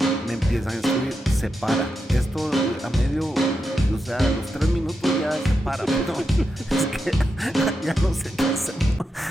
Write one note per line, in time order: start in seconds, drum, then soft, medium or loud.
0.00 snare loud
0.00 closed hi-hat medium
0.28 closed hi-hat medium
0.42 kick medium
0.42 closed hi-hat medium
0.69 closed hi-hat medium
0.84 snare loud
0.84 closed hi-hat medium
1.11 closed hi-hat medium
1.26 kick loud
1.26 closed hi-hat medium
1.54 closed hi-hat medium
1.68 snare loud
1.68 closed hi-hat medium
1.96 closed hi-hat medium
2.10 kick medium
2.10 closed hi-hat medium
2.38 closed hi-hat medium
2.52 snare loud
2.52 closed hi-hat medium
2.79 closed hi-hat medium
2.94 kick loud
2.94 closed hi-hat medium
3.21 closed hi-hat medium
3.36 snare loud
3.36 closed hi-hat medium
3.63 snare soft
3.63 closed hi-hat medium
3.78 kick loud
3.78 closed hi-hat medium
4.05 closed hi-hat medium
4.19 kick medium
4.19 snare loud
4.19 closed hi-hat medium
4.47 closed hi-hat medium
4.61 kick loud
4.61 closed hi-hat medium
4.89 closed hi-hat medium
5.04 snare loud
5.04 closed hi-hat medium
5.31 snare soft
5.31 closed hi-hat medium
5.46 kick loud
5.46 closed hi-hat medium
5.73 closed hi-hat medium
5.87 snare loud
5.87 closed hi-hat medium
6.14 closed hi-hat medium
6.29 kick loud
6.29 closed hi-hat medium
6.56 closed hi-hat medium
6.71 snare loud
6.71 closed hi-hat medium
6.98 closed hi-hat medium
7.13 kick loud
7.13 closed hi-hat medium
7.40 closed hi-hat medium
7.55 snare loud
7.55 closed hi-hat medium
7.82 closed hi-hat medium
7.96 kick loud
7.96 closed hi-hat medium
8.24 closed hi-hat medium
8.38 snare loud
8.38 closed hi-hat medium
8.66 closed hi-hat medium
8.80 kick loud
8.80 closed hi-hat medium